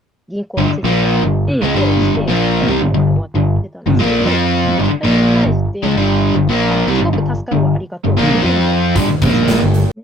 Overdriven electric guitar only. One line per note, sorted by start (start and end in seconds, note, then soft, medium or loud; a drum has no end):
0.58 0.70 G2 medium
0.58 0.70 D3 medium
0.71 muted overdriven electric guitar stroke medium
0.84 1.23 A#2 medium
0.84 1.23 F3 medium
0.84 1.23 A#3 medium
1.24 1.44 G2 medium
1.24 1.44 D3 medium
1.62 1.74 C#3 medium
1.62 1.75 G#3 medium
1.75 2.14 G2 medium
1.75 2.14 D3 medium
1.75 2.15 G3 medium
2.15 2.28 G2 medium
2.15 2.27 D3 medium
2.28 2.66 A#2 medium
2.28 2.67 F3 medium
2.28 2.67 A#3 medium
2.68 2.80 C3 medium
2.68 2.80 G3 medium
2.82 2.93 G2 medium
2.82 2.93 D3 medium
2.94 3.15 G2 medium
2.94 3.15 D3 medium
3.35 3.55 G2 medium
3.35 3.55 D3 medium
3.86 3.99 G2 medium
3.86 3.99 D3 medium
3.99 4.24 A#2 medium
3.99 4.24 F3 medium
3.99 4.25 A#3 medium
4.25 4.76 F3 medium
4.25 4.77 C4 medium
4.25 4.77 F4 medium
4.78 4.89 G2 medium
4.78 4.91 D3 medium
4.91 muted overdriven electric guitar stroke medium
5.04 5.42 A#2 medium
5.04 5.42 F3 medium
5.04 5.43 A#3 medium
5.43 5.64 G2 medium
5.43 5.64 D3 medium
5.83 5.95 C#3 medium
5.83 5.95 G#3 medium
5.96 6.34 G2 medium
5.96 6.35 D3 medium
5.96 6.35 G3 medium
6.36 6.48 G2 medium
6.36 6.48 D3 medium
6.49 6.87 A#2 medium
6.49 6.87 F3 medium
6.49 6.87 A#3 medium
6.87 6.99 C3 medium
6.87 7.00 G3 medium
7.01 7.12 G2 medium
7.01 7.12 D3 medium
7.13 7.34 G2 medium
7.13 7.34 D3 medium
7.52 7.73 G2 medium
7.52 7.73 D3 medium
8.04 8.17 G2 medium
8.04 8.17 D3 medium
8.17 8.42 A#2 medium
8.17 8.41 F3 medium
8.17 8.43 A#3 medium
8.43 8.94 F3 medium
8.43 8.95 C4 medium
8.43 8.95 F4 medium
8.95 9.08 G2 medium
8.95 9.08 D3 medium
9.09 muted overdriven electric guitar stroke medium
9.22 9.60 A#2 medium
9.22 9.61 F3 medium
9.22 9.61 A#3 medium
9.61 9.82 G2 medium
9.61 9.82 D3 medium